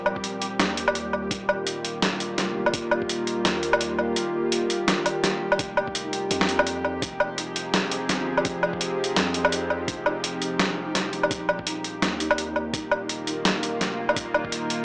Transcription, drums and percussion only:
0.06 low woodblock
0.16 kick
0.24 closed hi-hat
0.42 closed hi-hat
0.60 snare, closed hi-hat
0.77 closed hi-hat
0.88 low woodblock
0.95 closed hi-hat
1.13 low woodblock
1.31 kick, closed hi-hat
1.49 low woodblock
1.67 closed hi-hat
1.85 closed hi-hat
2.02 snare, closed hi-hat
2.20 closed hi-hat
2.38 snare, closed hi-hat
2.66 low woodblock
2.74 kick, closed hi-hat
2.91 low woodblock
3.02 kick
3.09 closed hi-hat
3.27 closed hi-hat
3.45 snare, closed hi-hat
3.63 closed hi-hat
3.73 low woodblock
3.81 closed hi-hat
3.99 low woodblock
4.16 closed hi-hat
4.52 closed hi-hat
4.70 closed hi-hat
4.88 snare, closed hi-hat
5.06 closed hi-hat, low woodblock
5.24 snare, closed hi-hat
5.52 low woodblock
5.59 kick, closed hi-hat
5.77 low woodblock
5.87 kick
5.95 closed hi-hat
6.13 closed hi-hat
6.31 closed hi-hat
6.41 snare
6.49 closed hi-hat
6.59 low woodblock
6.67 closed hi-hat
6.85 low woodblock
7.02 kick, closed hi-hat
7.20 low woodblock
7.38 closed hi-hat
7.56 closed hi-hat
7.74 snare, closed hi-hat
7.91 closed hi-hat
8.09 snare, closed hi-hat
8.37 low woodblock
8.45 kick, closed hi-hat
8.63 low woodblock
8.73 kick
8.81 closed hi-hat
9.04 closed hi-hat
9.16 snare, closed hi-hat
9.34 closed hi-hat
9.45 low woodblock
9.52 closed hi-hat
9.70 low woodblock
9.88 kick, closed hi-hat
10.06 low woodblock
10.24 closed hi-hat
10.42 closed hi-hat
10.59 snare, closed hi-hat
10.95 snare, closed hi-hat
11.13 closed hi-hat
11.23 low woodblock
11.31 kick, closed hi-hat
11.49 low woodblock
11.59 kick
11.67 closed hi-hat
11.84 closed hi-hat
12.02 snare, closed hi-hat
12.20 closed hi-hat
12.31 low woodblock
12.38 closed hi-hat
12.56 low woodblock
12.74 kick, closed hi-hat
12.91 low woodblock
13.09 closed hi-hat
13.27 closed hi-hat
13.45 snare, closed hi-hat
13.63 closed hi-hat
13.81 snare, closed hi-hat
14.09 low woodblock
14.16 kick, closed hi-hat
14.34 low woodblock
14.45 kick
14.52 closed hi-hat
14.70 closed hi-hat

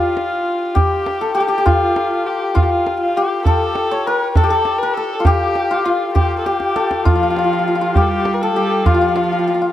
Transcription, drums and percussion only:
0.17 tombak tek
0.76 tombak dum
1.06 tombak tek
1.67 tombak dum
1.96 tombak tek
2.56 tombak dum
2.87 tombak tek
3.46 tombak dum
3.75 tombak tek
4.36 tombak dum
4.65 tombak tek
5.25 tombak dum
5.55 tombak tek
5.86 tombak ka
6.16 tombak dum
6.46 tombak tek
6.60 tombak ka
6.76 tombak tek
6.91 tombak ka
7.06 tombak dum
7.36 tombak tek
7.96 tombak dum
8.25 tombak tek
8.86 tombak dum
9.16 tombak tek

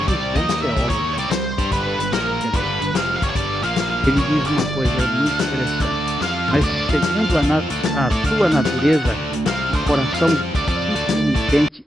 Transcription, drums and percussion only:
0.08 kick, closed hi-hat
0.36 kick, closed hi-hat
0.49 snare, closed hi-hat
0.77 kick, closed hi-hat
0.90 kick, closed hi-hat
1.18 closed hi-hat
1.31 snare, closed hi-hat
1.58 kick, closed hi-hat
1.72 kick, closed hi-hat
2.00 closed hi-hat
2.13 snare, closed hi-hat
2.41 closed hi-hat
2.54 kick, closed hi-hat
2.82 closed hi-hat
2.95 snare, closed hi-hat
3.22 kick, closed hi-hat
3.35 kick, closed hi-hat
3.63 closed hi-hat
3.76 snare, closed hi-hat
4.04 kick, closed hi-hat
4.17 kick, closed hi-hat
4.45 closed hi-hat
4.58 snare, closed hi-hat
4.85 kick, closed hi-hat
4.98 kick, closed hi-hat
5.26 snare, closed hi-hat
5.39 snare, closed hi-hat
5.67 closed hi-hat
5.80 kick, closed hi-hat
6.07 closed hi-hat
6.21 snare
6.48 mid tom
6.54 floor tom
6.61 kick, closed hi-hat
6.89 kick, closed hi-hat
7.02 snare, closed hi-hat
7.30 kick, closed hi-hat
7.43 kick, closed hi-hat
7.70 closed hi-hat
7.83 snare, closed hi-hat
8.11 kick, closed hi-hat
8.24 kick, closed hi-hat
8.51 snare, closed hi-hat
8.65 snare, closed hi-hat
8.93 closed hi-hat
9.05 kick, closed hi-hat
9.33 closed hi-hat
9.46 snare, closed hi-hat
9.73 kick, closed hi-hat
9.86 kick, closed hi-hat
10.14 snare, closed hi-hat
10.27 snare, closed hi-hat
10.55 kick, closed hi-hat
10.68 kick, closed hi-hat
10.96 closed hi-hat
11.08 snare, closed hi-hat
11.36 kick, closed hi-hat
11.49 kick, closed hi-hat

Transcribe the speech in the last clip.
dos bons teólogos do cristianismo. Ele diz uma coisa muito interessante. Mas segundo a, a tua natureza e coração impenitente,